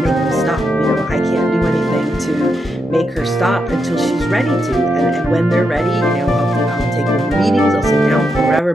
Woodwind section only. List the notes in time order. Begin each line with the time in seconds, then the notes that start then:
0.06 D#4
0.58 G4
1.09 F4
3.17 G4
3.68 F4
4.20 A#4
4.46 A4
4.73 G4
5.25 F4
5.77 A4
6.02 C5
6.28 D5
6.53 C5
7.31 A#4
7.57 A4
7.84 G4
8.35 A4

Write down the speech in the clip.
make them stop. You know, I can't do anything to make her stop until she's ready to. And and when they're ready, you know, I'll I'll take them to meetings, I'll sit down with them or whatever.